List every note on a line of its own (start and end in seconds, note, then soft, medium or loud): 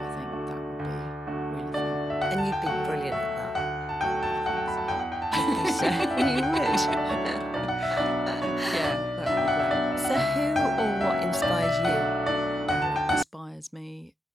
0.00 0.79 D2 medium
0.00 0.28 D3 medium
0.00 0.28 A3 medium
0.00 0.28 F#4 medium
0.00 1.95 A4 medium
0.00 1.73 D5 loud
0.32 0.75 D3 soft
0.32 0.76 A3 soft
0.32 0.76 F#4 soft
0.79 1.25 D2 medium
1.27 1.71 D3 medium
1.27 1.72 A3 medium
1.27 1.72 F#4 medium
1.74 2.19 D3 soft
1.74 2.19 A3 soft
1.74 2.20 F#4 soft
1.74 2.11 D5 medium
2.10 2.22 E5 medium
2.22 2.66 D2 medium
2.22 2.37 F#5 loud
2.38 2.53 A5 medium
2.52 2.67 G5 medium
2.66 3.09 F#3 soft
2.66 3.09 A3 soft
2.66 3.09 F#4 soft
2.66 3.12 F#5 loud
3.12 3.54 F#3 soft
3.12 3.54 A3 soft
3.12 3.54 F#4 soft
3.12 3.56 E5 medium
3.55 4.00 D2 medium
3.55 3.89 F#5 medium
3.89 4.01 A5 medium
4.01 4.44 F#3 soft
4.01 4.44 A3 soft
4.01 4.44 F#4 medium
4.01 4.24 G5 loud
4.23 4.46 A5 loud
4.46 4.87 F#3 soft
4.46 4.88 A3 soft
4.46 4.88 F#4 medium
4.46 4.58 F#5 medium
4.57 4.69 G5 medium
4.68 4.79 B5 medium
4.77 4.90 A5 medium
4.88 5.34 E2 medium
4.88 5.00 G5 medium
4.99 5.12 F#5 medium
5.12 5.23 G5 medium
5.22 5.34 A5 medium
5.33 5.76 E3 soft
5.33 5.76 A3 soft
5.33 5.76 C#4 medium
5.33 5.56 B5 loud
5.56 5.68 A5 medium
5.67 5.79 F#5 medium
5.79 6.20 E3 soft
5.79 6.20 A3 soft
5.79 6.20 C#4 soft
5.79 5.90 G5 medium
5.88 6.01 F#5 medium
6.00 6.11 D5 medium
6.10 6.22 E5 medium
6.22 6.65 D2 medium
6.22 6.44 F#5 loud
6.43 6.54 G5 medium
6.54 6.65 B5 medium
6.65 7.07 F#3 soft
6.65 7.08 A3 soft
6.65 7.08 D4 soft
6.65 6.77 A5 loud
6.77 6.88 F#5 medium
6.88 6.99 E5 medium
6.97 7.10 D5 medium
7.09 7.51 F#3 soft
7.09 7.51 A3 soft
7.09 7.51 D4 medium
7.09 7.54 C#5 medium
7.54 7.97 B1 medium
7.54 7.69 D5 medium
7.68 7.83 F#5 medium
7.83 7.98 E5 medium
7.97 8.39 F#3 soft
7.97 8.39 B3 medium
7.97 8.39 D4 medium
7.97 8.42 D5 loud
8.42 8.82 F#3 soft
8.42 8.82 B3 soft
8.42 8.82 D4 soft
8.42 8.74 C#5 medium
8.73 8.84 E5 medium
8.84 9.27 B1 medium
8.84 9.27 D5 loud
9.26 9.68 F#3 medium
9.26 9.69 B3 medium
9.26 9.69 D4 medium
9.26 9.38 E5 loud
9.37 9.49 G5 medium
9.48 9.60 F#5 loud
9.59 9.71 E5 medium
9.71 10.11 F#3 soft
9.71 10.12 B3 soft
9.71 10.12 D4 medium
9.71 9.93 D5 loud
9.92 10.03 E5 medium
10.04 10.15 F#5 medium
10.15 10.57 C#2 medium
10.15 10.58 E5 loud
10.56 10.98 F#3 medium
10.56 10.98 A#3 medium
10.56 10.98 C#4 medium
10.56 10.79 G5 loud
10.78 11.01 F#5 medium
11.01 11.41 F#3 soft
11.01 11.41 A#3 soft
11.01 11.41 C#4 medium
11.01 11.33 E5 loud
11.33 11.44 C#5 medium
11.42 11.85 B1 medium
11.42 11.64 D5 loud
11.62 11.85 E5 loud
11.85 12.25 F#3 medium
11.85 12.25 A3 medium
11.85 12.26 D4 medium
11.85 12.28 F#5 loud
12.26 12.66 F#3 medium
12.26 12.66 A3 soft
12.26 12.66 D4 medium
12.26 12.69 D5 loud
12.68 13.10 D2 medium
12.68 12.83 F#5 loud
12.82 12.97 A5 loud
12.96 13.11 G5 medium
13.09 13.23 F#3 medium
13.09 13.23 A3 medium
13.09 13.23 D4 medium
13.09 13.23 F#5 loud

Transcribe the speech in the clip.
I think that would be really fun. And you'd be yeah. brilliant at that. Yeah, I think so. So. you would. yeah, that would be great. So, who or what inspires you? What inspires me?